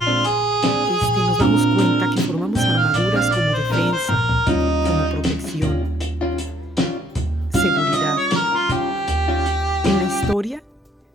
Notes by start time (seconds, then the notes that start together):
Already playing: A#1 D3 F4 G#4 C5
0.07 A#2 G#3 C4 D4
0.24 G#4, muted clean electric guitar stroke, closed hi-hat
0.63 A#2 G#3 C4 D4, snare, closed hi-hat
0.84 muted clean electric guitar stroke
1.01 A#1, muted clean electric guitar stroke, kick, closed hi-hat
1.40 A#2 C4 D4 F4 A#4, kick, closed hi-hat
1.61 muted clean electric guitar stroke
1.78 A#2 G#3 C4 D4, closed hi-hat
1.99 muted clean electric guitar stroke
2.17 snare, closed hi-hat
2.38 muted clean electric guitar stroke
2.55 A#2 G#3 C4 D4 G5, kick, closed hi-hat
2.76 F5, muted clean electric guitar stroke
2.94 A#1 D5, muted clean electric guitar stroke, closed hi-hat
3.14 A#2 G#3 C4 D4 F5
3.31 D5, muted clean electric guitar stroke, closed hi-hat
3.54 C5
3.70 A#2 G#3 C4 D4 A#4, snare
3.91 C5, muted clean electric guitar stroke
4.09 A#1 A#4, muted clean electric guitar stroke, mid tom
4.29 floor tom
4.47 D#2 D#3 G3 C#4 D#4 F4, kick, closed hi-hat
4.68 muted clean electric guitar stroke
4.85 D#3 G3 C#4 F4, closed hi-hat
5.06 muted clean electric guitar stroke
5.24 snare, closed hi-hat
5.44 muted clean electric guitar stroke, snare
5.62 D#2 D#3 G3 C#4 F4, kick, closed hi-hat
5.83 muted clean electric guitar stroke
6.00 muted clean electric guitar stroke, closed hi-hat
6.21 D#3 G3 C#4 F4
6.38 muted clean electric guitar stroke, closed hi-hat
6.77 D#3 G3 C#4 F4, snare, closed hi-hat
6.98 muted clean electric guitar stroke
7.15 D#2, muted clean electric guitar stroke, kick, closed hi-hat
7.54 D#3 G3 C#4 F4 F5, kick, closed hi-hat
7.75 E5, muted clean electric guitar stroke
7.92 D#3 G3 C#4 F4 D#5, closed hi-hat
8.13 C#5, muted clean electric guitar stroke
8.31 snare, closed hi-hat
8.36 A#4
8.52 F4, muted clean electric guitar stroke
8.69 D#3 G3 C#4 F4 G4, kick, closed hi-hat
8.91 muted clean electric guitar stroke
9.08 D#2, muted clean electric guitar stroke, closed hi-hat
9.28 D#3 G3 C#4 F4
9.46 muted clean electric guitar stroke, closed hi-hat
9.84 D#3 G3 C#4 F4, snare, closed hi-hat
10.05 muted clean electric guitar stroke
10.23 D#2, muted clean electric guitar stroke, kick, closed hi-hat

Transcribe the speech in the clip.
este, nos damos cuenta que formamos armaduras como defensa, como protección, seguridad. En la historia,